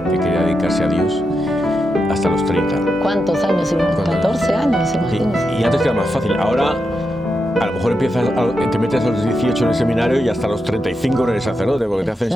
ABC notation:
X:1
M:6/8
L:1/16
Q:3/8=63
K:Em
V:1 name="Grand piano"
F E D2 E2 F3 D E2 | G2 A2 B2 B3 d c2 | d2 e2 e2 f4 e2 | d B c2 B2 c2 z4 |
B2 A2 G2 A2 E2 F D | E6 z2 [fbe']4 |]
V:2 name="Grand piano"
F,,2 F,2 [A,D]2 [A,D]2 D,2 [A,D]2 | G,,2 D,2 [B,D]2 [B,D]2 G,2 [B,D]2 | E,,2 G,2 [B,E]2 [B,E]2 B,,2 [B,E]2 | E,,2 G,2 [A,E]2 [A,E]2 E,2 [A,E]2 |
F,,2 F,2 [A,D]2 [A,D]2 D,2 [A,D]2 | E,,2 F,2 [B,E]2 [B,E]2 B,,2 [B,E]2 |]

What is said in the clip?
que quería dedicarse a Dios, hasta los 30. ¿Cuántos años? ¿Cuántos años? 14 años, Sí, imagínense. y antes que era más fácil. Ahora, a lo mejor empiezas, a- te metes a los 18 en el seminario y hasta los 35 en el sacerdote, porque te hacen Sí.